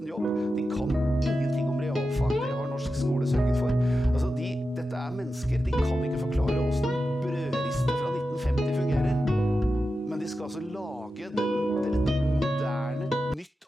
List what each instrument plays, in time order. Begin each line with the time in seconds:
Already playing: tine electric piano G#3 D#4 F#4 B4, nylon-string guitar B4
0.17 tine electric piano G#3 D#4
0.22 tine electric piano F#4 B4
0.76 upright bass C2
0.87 upright bass C#2, tine electric piano C#3 B3
0.92 tine electric piano E4 D#5
1.26 nylon-string guitar E4
1.95 nylon-string guitar G#4
2.16 upright bass B1
2.30 nylon-string guitar C#5
2.85 upright bass C#2
2.97 tine electric piano C#3 B3
3.01 tine electric piano E4 F#4
3.31 upright bass B1, tine electric piano B2 B3
3.36 tine electric piano G#4 D#5
3.69 upright bass B1
4.04 upright bass C#2
5.43 upright bass B1
5.65 upright bass C#2
5.73 tine electric piano D3, nylon-string guitar B4
5.77 upright bass D2, tine electric piano C4 F4, nylon-string guitar A4
5.82 tine electric piano E5
6.13 upright bass B1
6.34 upright bass C2
6.45 upright bass C#2, tine electric piano C#3 B3, nylon-string guitar G#4
6.49 tine electric piano E4 D#5
6.83 nylon-string guitar B4
7.53 nylon-string guitar C#5
7.74 upright bass B1
7.88 nylon-string guitar B4
8.43 upright bass C#2
8.55 tine electric piano C#3 B3, nylon-string guitar G#4
8.60 tine electric piano E4 D#5
8.89 upright bass A#1, tine electric piano C#3 B3
8.94 tine electric piano E4 F#5
9.25 upright bass G#1, tine electric piano G#3 D#4, nylon-string guitar F#4
9.29 tine electric piano F#4 A#4
9.38 tine electric piano B4
9.62 upright bass A#1
11.34 tine electric piano G#3 D#4, nylon-string guitar B4
11.39 tine electric piano F#4 B4
11.69 tine electric piano G#3 D#4
11.74 tine electric piano F#4 C#5
11.93 upright bass C2
12.04 upright bass C#2, tine electric piano C#3 B3, nylon-string guitar D#5
12.09 tine electric piano E4 D#5
12.42 nylon-string guitar C#5
13.12 nylon-string guitar B4